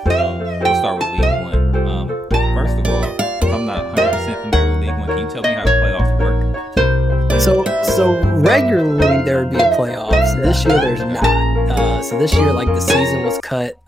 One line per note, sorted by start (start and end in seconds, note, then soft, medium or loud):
0.05 0.78 F2 medium
0.05 0.40 F4 medium
0.05 0.39 G4 medium
0.05 0.39 A4 medium
0.05 0.38 C5 medium
0.10 0.53 F5 medium
0.40 0.60 F4 soft
0.40 0.61 A4 soft
0.40 0.60 C5 medium
0.53 0.65 D#5 medium
0.60 0.96 F4 medium
0.60 0.95 G4 medium
0.60 0.95 A4 medium
0.60 0.94 C5 medium
0.65 0.95 G5 medium
0.96 1.17 F4 soft
0.96 1.17 A4 soft
0.96 1.17 C5 medium
1.01 1.20 A5 medium
1.18 1.29 C2 medium
1.18 1.52 F4 medium
1.18 1.51 G4 medium
1.18 1.51 A4 medium
1.18 1.50 C5 medium
1.23 2.35 F5 medium
1.52 2.03 C2 medium
1.52 1.72 F4 soft
1.52 1.73 A4 medium
1.52 1.73 C5 medium
1.73 2.08 F4 medium
1.73 2.08 G4 medium
1.73 2.08 A4 medium
1.73 2.07 C5 medium
2.08 2.30 F4 soft
2.08 2.30 A4 medium
2.08 2.29 C5 medium
2.31 3.03 A#1 loud
2.31 2.64 F4 medium
2.31 2.65 G4 medium
2.31 2.64 A#4 medium
2.31 2.64 D5 medium
2.31 3.95 A#5 medium
2.65 2.86 F4 soft
2.65 2.86 G4 soft
2.65 2.86 D5 medium
2.85 3.21 F4 medium
2.85 3.20 G4 medium
2.85 3.20 A#4 medium
2.85 3.03 D5 medium
2.85 3.18 D5 medium
3.03 3.19 D#5 medium
3.19 3.40 F4 medium
3.19 3.41 G4 medium
3.19 3.41 D5 medium
3.19 3.41 F5 loud
3.41 3.53 F2 medium
3.41 3.76 F4 medium
3.41 3.75 G4 medium
3.41 3.75 A#4 medium
3.41 3.99 D5 medium
3.41 3.74 D5 medium
3.75 4.26 F2 medium
3.75 3.97 F4 soft
3.75 3.97 G4 medium
3.75 3.97 D5 medium
3.97 4.32 F4 medium
3.97 4.32 G4 medium
3.97 4.31 A#4 medium
3.97 4.12 C5 medium
3.97 4.30 D5 loud
3.97 4.52 F5 medium
4.13 4.49 A#4 medium
4.31 4.52 F4 soft
4.31 4.51 G4 soft
4.31 4.53 D5 soft
4.52 5.26 D#2 medium
4.52 4.87 D#4 medium
4.52 4.87 F#4 medium
4.52 4.86 A#4 medium
4.52 4.86 C#5 medium
4.52 5.45 F#5 medium
4.87 5.07 D#4 soft
4.87 5.07 F#4 soft
4.87 5.08 C#5 soft
5.07 5.42 D#4 medium
5.07 5.42 F#4 medium
5.07 5.42 A#4 medium
5.07 5.41 C#5 medium
5.42 5.63 D#4 soft
5.42 5.64 F#4 soft
5.42 5.64 C#5 medium
5.42 5.65 D#5 medium
5.63 5.87 A#1 medium
5.63 5.98 D#4 medium
5.63 5.97 F#4 medium
5.63 5.98 A#4 medium
5.63 5.96 C#5 medium
5.63 6.77 C#5 medium
5.97 6.49 A#1 medium
5.97 6.19 D#4 medium
5.97 6.19 F#4 medium
5.97 6.19 C#5 soft
6.19 6.54 D#4 medium
6.19 6.54 F#4 medium
6.19 6.54 A#4 medium
6.19 6.53 C#5 medium
6.54 6.77 D#4 soft
6.54 6.76 F#4 soft
6.54 6.76 C#5 medium
6.76 7.49 C2 loud
6.76 7.11 E4 medium
6.76 7.10 G4 medium
6.76 7.10 A#4 medium
6.76 7.84 C5 medium
6.76 7.09 C5 loud
7.10 7.30 E4 soft
7.10 7.30 G4 soft
7.10 7.31 C5 soft
7.30 7.66 E4 medium
7.30 7.65 G4 medium
7.30 7.65 A#4 medium
7.30 7.65 C5 medium
7.30 7.65 D5 medium
7.66 7.87 E4 soft
7.66 7.87 G4 medium
7.66 7.87 C5 medium
7.66 7.86 E5 medium
7.87 8.10 G2 medium
7.87 8.22 E4 medium
7.87 8.22 G4 medium
7.87 8.21 A#4 medium
7.87 8.29 C5 medium
7.87 8.21 C5 medium
8.22 8.73 G2 medium
8.22 8.42 E4 medium
8.22 8.43 G4 medium
8.22 8.43 C5 medium
8.43 8.77 E4 medium
8.43 8.77 G4 medium
8.43 8.77 A#4 medium
8.43 8.76 C5 medium
8.43 9.01 E5 medium
8.77 8.99 E4 soft
8.77 8.98 G4 soft
8.77 8.98 C5 medium
8.98 9.72 F2 medium
8.98 9.33 D#4 medium
8.98 9.33 F4 medium
8.98 9.33 A4 medium
8.98 9.32 C5 medium
8.98 9.52 F5 medium
9.33 9.53 D#4 soft
9.33 9.54 F4 soft
9.33 9.54 C5 medium
9.53 9.88 D#4 medium
9.53 9.88 F4 medium
9.53 9.88 A4 medium
9.53 9.86 C5 medium
9.59 10.14 D#5 medium
9.87 10.07 D#4 soft
9.87 10.08 F4 medium
9.87 10.09 C5 medium
10.08 10.33 C2 loud
10.08 10.43 D#4 medium
10.08 10.44 F4 medium
10.08 10.43 A4 medium
10.08 10.42 C5 medium
10.13 10.69 F5 medium
10.44 10.94 C2 medium
10.44 10.64 D#4 soft
10.44 10.64 F4 medium
10.44 10.64 C5 medium
10.65 11.00 D#4 medium
10.65 11.00 F4 medium
10.65 10.99 A4 medium
10.65 10.99 C5 medium
10.69 11.24 A5 medium
11.00 11.22 D#4 soft
11.00 11.22 F4 medium
11.00 11.21 C5 medium
11.22 11.94 A#1 medium
11.22 11.56 C#4 medium
11.22 11.55 F4 medium
11.22 11.56 G#4 medium
11.22 11.54 A#4 medium
11.22 12.86 A#5 loud
11.55 11.76 C#4 soft
11.55 11.76 F4 soft
11.55 11.77 A#4 medium
11.76 12.11 C#4 medium
11.76 12.10 F4 medium
11.76 12.11 G#4 medium
11.76 12.09 A#4 medium
11.76 12.31 C#5 medium
12.11 12.33 C#4 soft
12.11 12.33 F4 medium
12.11 12.33 A#4 medium
12.32 12.55 F2 medium
12.32 12.68 C#4 medium
12.32 12.67 F4 medium
12.32 12.67 G#4 medium
12.32 12.66 A#4 medium
12.32 12.87 D#5 loud
12.66 13.17 F2 medium
12.66 12.88 C#4 soft
12.66 12.88 F4 medium
12.66 12.89 A#4 medium
12.88 13.23 C#4 medium
12.88 13.23 F4 medium
12.88 13.23 G#4 medium
12.88 13.22 A#4 loud
12.88 13.40 C#5 medium
12.88 13.40 A#5 loud
13.24 13.40 C#4 soft
13.24 13.40 F4 medium
13.24 13.40 A#4 medium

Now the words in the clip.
So we'll start with League One. Um, first of all, since I'm not 100% familiar with League One, can you tell me how the playoffs work with them? So so regularly there would be a playoffs. Yeah. This year there's Okay. not. Uh, so this year like the season was cut.